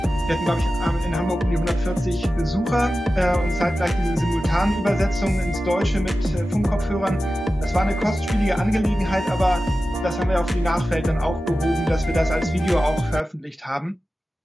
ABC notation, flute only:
X:1
M:4/4
L:1/16
Q:"Swing 16ths" 1/4=109
K:Bb
V:1 name="Flute"
b12 z4 | z4 g3 f4 g3 b2 | b3 f8- f3 z2 | z4 g3 f4 g4 g |
b12 z4 | z4 g3 f4 g4 g |]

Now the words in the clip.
wir hatten, glaube ich, in Hamburg um die 140 Besucher äh, und zeitgleich diese simultane Übersetzung ins Deutsche mit äh, Funkkopfhörern. Das war eine kostspielige Angelegenheit, aber das haben wir auch für die Nachwelt dann aufgehoben, dass wir das als Video auch veröffentlicht haben.